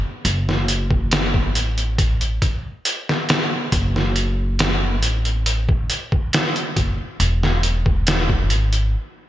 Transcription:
0.25 F#1, closed hi-hat
0.49 snare
0.68 closed hi-hat
0.91 kick
1.11 snare, closed hi-hat
1.34 kick
1.55 A1, closed hi-hat
1.78 closed hi-hat
1.98 kick, closed hi-hat
2.21 closed hi-hat
2.42 kick, closed hi-hat
2.85 closed hi-hat
3.09 snare
3.29 snare, closed hi-hat
3.72 F#1, kick, closed hi-hat
3.96 snare
4.16 closed hi-hat
4.59 snare, closed hi-hat
5.03 A1, closed hi-hat
5.25 closed hi-hat
5.46 closed hi-hat
5.69 kick
5.90 closed hi-hat
6.12 kick
6.33 snare, closed hi-hat
6.56 closed hi-hat
6.76 F#1, kick, closed hi-hat
7.20 E1, closed hi-hat
7.43 snare
7.63 closed hi-hat
7.86 kick
8.07 snare, closed hi-hat
8.29 kick
8.50 G#1, closed hi-hat
8.73 closed hi-hat

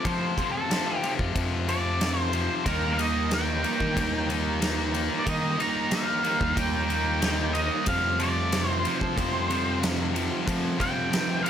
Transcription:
0.04 F2 C3 F3 A3 C4 F4 A4 C5, kick, ride
0.37 F2 C3 F3 A3 C4 F4 A4, kick, ride
0.52 A4
0.69 F2 C3 F3 A3 C4 F4 A4, snare, ride
0.87 C4 F4 A4
0.97 G4
1.02 F2 C3 F3 A3 C4 F4 A4, ride
1.19 F2 C4 F4 A4, kick
1.34 F2 C3 F3, kick, ride
1.51 C4 F4 A4
1.67 F2 C3 F3 A3 C4 F4 A4 D5, ride
2.00 F2 C3 F3 A3 C4 F4 A4, snare, ride
2.16 C4 F4 A4 C5
2.33 F2 C3 F3 C5, muted clean electric guitar stroke, ride
2.49 C4 F4 A4
2.65 D#2 D#3 G3 A#3 D#4 F4 A#4, kick, ride
2.92 F5
2.97 D#3 G3 A#3 D#4 F4 A#4 D#5, ride
3.30 D#3 G3 A#3 D#4 F4 A#4 G5, snare, ride
3.47 G3 F4 A#4
3.62 D#3 G3 A#3 D#4 F4 A#4, ride
3.79 D#3 G3 F4 A#4, kick
3.95 D#2 D#3 A#3 D#4, kick, ride
4.11 G3 F4 A#4
4.27 D#3 G3 A#3 D#4 F4 A#4, ride
4.59 D#3 G3 A#3 D#4 F4 A#4, snare, ride
4.76 G3 F4 A#4
4.93 D#3 A#3 D#4, muted clean electric guitar stroke, ride
5.09 G3 F4 A#4
5.19 D5
5.25 D#3 G3 A#3 D#4 F4 A#4 D#5, kick, ride
5.57 D#3 G3 A#3 D#4 F4 A#4 A#5, ride
5.91 D#3 G3 A#3 D#4 F4 A#4 F5, snare, ride
6.08 G3 F4 A#4
6.23 D#3 G3 A#3 D#4 F4 A#4, ride
6.40 D#2 G3 F4 A#4, kick
6.56 D#2 D#3 A#3 D#4 G5, kick, ride
6.73 G3 F4 A#4
6.88 D#3 G3 A#3 D#4 F4 A#4, ride
7.21 D#3 G3 A#3 D#4 F4 A#4, snare, ride
7.39 G3 F4 A#4
7.53 D#3 A#3 D#4 D#5, muted clean electric guitar stroke, ride
7.71 G3 F4 A#4
7.85 F2 C3 F3 G3 A3 F4 F5, kick, ride
7.90 C5
8.19 F2 C3 F3 G3 A3 F4 C5 D5, ride
8.52 F2 C3 F3 G3 A3 F4 C5, snare, ride
8.68 G3 F4 C5
8.84 F2 C3 F3 G3 A3 F4 C5, ride
9.01 F3 G3 F4 C5, kick
9.16 F2 C3 F3, kick, ride
9.33 G3 F4 C5
9.48 F2 C3 F3 G3 A3 F4 C5, ride
9.81 F2 C3 F3 G3 A3 F4 C5, snare, ride
9.99 G3 F4 C5
10.13 F2 C3 F3, muted clean electric guitar stroke, ride
10.31 G3 F4 C5
10.45 F2 C3 F3 G3 A3 F4 C5, kick, ride
10.78 F2 C3 F3 G3 A3 F4 C5 G5, kick, ride
11.10 F2 C3 F3 G3 A3 F4 C5, snare, ride
11.27 G3 F4 C5
11.43 F2 C3 F3 G3 A3 F4 C5 F5, ride

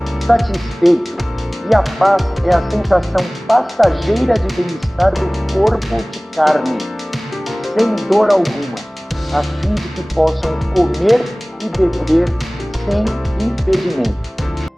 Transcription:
Already playing: C#2 G3 A#3 C#4 E4 A4
0.06 closed hi-hat
0.21 closed hi-hat
0.39 A1, kick, closed hi-hat
0.54 snare, closed hi-hat
0.71 closed hi-hat
0.86 closed hi-hat
1.06 closed hi-hat
1.18 A#1 F3 A#3 C4 D4 A4, kick, closed hi-hat
1.38 closed hi-hat
1.53 closed hi-hat
1.72 kick, closed hi-hat
1.86 snare, closed hi-hat
2.05 D4 G4, closed hi-hat
2.19 F4 A#4, kick, closed hi-hat
2.36 A#1 G4 C5, kick, closed hi-hat
2.50 C2 G3 A3 C4 E4 A4, kick, closed hi-hat
2.70 closed hi-hat
2.84 A1, kick, closed hi-hat
3.03 closed hi-hat
3.18 snare, closed hi-hat
3.35 closed hi-hat
3.50 closed hi-hat
3.69 closed hi-hat
3.83 D2 E3 C4 D4 E4 A4, kick, closed hi-hat
3.90 F3
4.02 snare, closed hi-hat
4.16 closed hi-hat
4.36 kick, closed hi-hat
4.49 snare, closed hi-hat
4.69 closed hi-hat
4.83 A1, kick, closed hi-hat
5.00 kick, closed hi-hat
5.15 C#2 G3 A#3 C#4 E4 A4, closed hi-hat
5.34 closed hi-hat
5.49 closed hi-hat
5.67 A1, kick, closed hi-hat
5.82 snare, closed hi-hat
5.99 closed hi-hat
6.13 closed hi-hat
6.33 closed hi-hat
6.45 F3 A#3 C4 D4 A4, closed hi-hat
6.66 closed hi-hat
6.80 closed hi-hat
6.99 closed hi-hat
7.13 snare, closed hi-hat
7.32 D4 G4, closed hi-hat
7.46 F4 A#4, snare, closed hi-hat
7.64 G4 C5, closed hi-hat
7.77 G3 A3 C4 E4 A4, closed hi-hat
7.98 closed hi-hat
8.12 closed hi-hat
8.30 closed hi-hat
8.45 snare, closed hi-hat
8.62 closed hi-hat
8.77 closed hi-hat
8.97 closed hi-hat
9.11 D2 E3 C4 D4 E4 A4, kick, closed hi-hat, crash
9.18 F3
9.29 snare, closed hi-hat
9.43 closed hi-hat
9.63 kick, closed hi-hat
9.77 snare, closed hi-hat
9.96 closed hi-hat
10.10 C2, closed hi-hat
10.27 closed hi-hat
10.42 C#2 G3 A#3 C#4 E4 A4, closed hi-hat
10.61 kick, closed hi-hat
10.76 closed hi-hat
10.94 closed hi-hat
11.09 snare, closed hi-hat
11.26 closed hi-hat
11.41 closed hi-hat
11.60 closed hi-hat
11.73 A#1 F3 A#3 C4 D4 A4, kick, closed hi-hat
11.93 closed hi-hat
12.07 closed hi-hat
12.27 kick, closed hi-hat
12.40 snare, closed hi-hat
12.59 D4 G4, closed hi-hat
12.74 A#1 F4 A#4, snare, closed hi-hat
12.91 G4 C5, kick, closed hi-hat
13.05 C2 G3 A3 C4 E4 A4, closed hi-hat
13.25 kick, closed hi-hat
13.40 closed hi-hat
13.58 kick, closed hi-hat
13.73 snare, closed hi-hat
13.90 closed hi-hat
14.05 A1, kick, closed hi-hat
14.24 closed hi-hat
14.38 D2 E3 C4 D4 E4 A4, kick, closed hi-hat
14.45 F3
14.57 snare, closed hi-hat

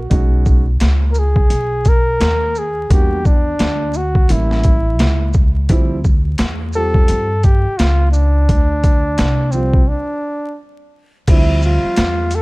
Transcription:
Already playing: F#4
0.10 B1 G#3 C#4 D#4 F#4, kick, closed hi-hat
0.46 kick, shaker
0.80 C#2, snare, closed hi-hat
1.12 A#4, shaker
1.19 G#4
1.36 kick
1.50 B1, closed hi-hat
1.85 A#4, kick, closed hi-hat, shaker
2.20 D#2, snare, closed hi-hat
2.55 G#4, shaker
2.90 E2 G3 A#3 D4 F#4 G4, kick, closed hi-hat
3.25 D4, kick, shaker
3.59 D2, snare, closed hi-hat
3.94 F#4, shaker
4.15 kick
4.29 A1 G3 A#3 C#4 E4, closed hi-hat
4.51 snare
4.63 kick, closed hi-hat, shaker
4.99 C#2, snare, closed hi-hat
5.33 kick, shaker
5.69 D2 F3 G3 C4 E4, kick, closed hi-hat
6.04 kick, shaker
6.38 E2, snare, closed hi-hat
6.73 G3 C4 F4 G4 A4, shaker
6.94 kick
7.08 G2, closed hi-hat
7.43 G4, kick, closed hi-hat, shaker
7.65 muted upright bass stroke
7.78 C#2 F4, snare, closed hi-hat
8.12 D4, shaker
8.49 D2, kick, closed hi-hat
8.84 kick, closed hi-hat, shaker
9.18 C2, snare, closed hi-hat
9.51 F3 G3 C4 F4, shaker
9.73 kick
9.88 D4
11.27 D2 F3 G3 C4 D4 E4, kick, closed hi-hat, crash
11.36 E5
11.62 F4, shaker
11.84 muted upright bass stroke
11.96 E2, snare, closed hi-hat
12.31 closed hi-hat, shaker
12.35 A4

